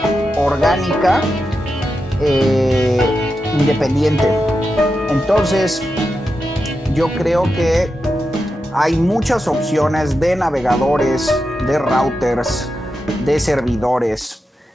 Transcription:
Already playing: E3 C#4 D#4 G#4 C#5 D#5 F#5
0.03 D#2 G#4 E5, snare, ride
0.19 ride
0.34 E1, open hi-hat, ride
0.48 ride
0.61 F#1 F#3 C#4 F#4 A4 D#5, kick, hi-hat pedal, ride
0.91 F#3 A3 C#4 E4 C#5, ride
1.07 F#1 F#4, snare, ride
1.21 F#1 E4, snare, ride
1.38 ride
1.52 E1, kick, ride
1.67 C#4, ride
1.82 F#1 B3, kick, ride
1.97 ride
2.11 F#1, kick, ride
2.26 C#4, ride
2.40 G#1, snare, ride
2.71 G#1 C#4, kick, open hi-hat, ride
2.86 ride
2.99 A1 E3 A3 C#4 E4 A4 F#5, kick, hi-hat pedal, ride
3.15 ride
3.30 ride
3.44 A1 F#4, snare, ride
3.59 A1 E4, snare, ride
3.75 ride
3.88 G#1, ride
4.04 C#4, ride
4.18 A1 C#4 A4 E5, kick, ride
4.48 A1 E3 A3 C#4, kick, ride
4.63 E4, ride
4.77 B1 A4 D#5, snare, ride
4.94 ride
5.08 B1, open hi-hat, ride
5.22 ride
5.36 C#2 C#3 E3 B3 C#4 D#4 E4 C#5, kick, hi-hat pedal, ride
5.53 ride
5.68 ride
5.82 C#2 C#4, ride
5.97 C#2 F#4, snare, ride
6.12 ride
6.27 B1, kick, ride
6.42 E4, ride
6.56 C#2 C#4, kick, ride
6.71 ride
6.86 C#2, kick, ride
7.00 B3, ride
7.14 D#2, high tom
7.45 B1 C#4, mid tom
7.60 floor tom
7.74 C#2 E3 B3 C#5, kick, closed hi-hat
8.03 C#2 E3 B3 D#4, kick, closed hi-hat
8.19 closed hi-hat
8.33 snare, closed hi-hat
8.63 C#2, closed hi-hat
8.93 C#2, kick, closed hi-hat
9.22 C#2, kick, closed hi-hat
9.51 C#2 E3 B3 D#4, snare
9.81 C#2, mid tom
9.96 floor tom
10.11 B1, kick
10.40 B1
10.55 snare
10.69 B1 F#4 B4, snare
10.99 B1 F#3 B3 C#4 E4 C#5
11.27 B1 F#4 D#5, kick
11.59 C#2, kick
11.86 B1 F#4 C#5, snare
12.18 B1
12.46 B1 F#3 B3 C#4 F#4 C#5, kick
12.78 B1
12.93 snare
13.08 B1, snare
13.38 B1, kick
13.68 B1, kick

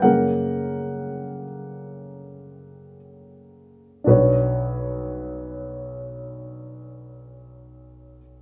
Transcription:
0.02 F#2 C#3 A#3 A#4 F#5
4.04 B1 D4 F#4 B4
4.10 C#5

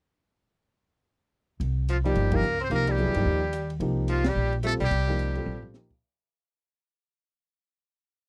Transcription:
1.60 C2, ride
1.89 F3 F4, hi-hat pedal, ride
2.04 F3 G3 A#3 D#4 G4, ride
2.08 G4
2.15 G1, ride
2.32 F3 A#3 D#4 G4, kick, ride
2.36 A#4
2.42 C#2, hi-hat pedal
2.60 C4, ride
2.64 C5
2.70 C2 F3 A#3 D#4 G4, ride
2.74 A#4
2.87 G3, ride
2.91 G4
2.98 F#3 B3 E4 G#4, hi-hat pedal
3.06 D#2
3.14 G2 F3 A#3 D#4 G4, ride
3.25 D#2
3.53 hi-hat pedal, ride
3.70 ride
3.80 C2 F3 A#3 D#4 G4, ride
4.08 F3 F4, hi-hat pedal, ride
4.24 G3, snare, ride
4.29 G4
4.35 A#1
4.53 ride
4.63 G3 A3 C4 F4 A4, hi-hat pedal, ride
4.80 B1 G3 G4, ride
4.91 C2, ride
5.08 F3 A#3 D#4 G4
5.19 hi-hat pedal, ride
5.35 G3 C4 F4 A4, ride
5.45 A#1, high tom
5.63 floor tom
5.74 F3 A#3 D#4 G4, snare, hi-hat pedal
5.90 kick, crash

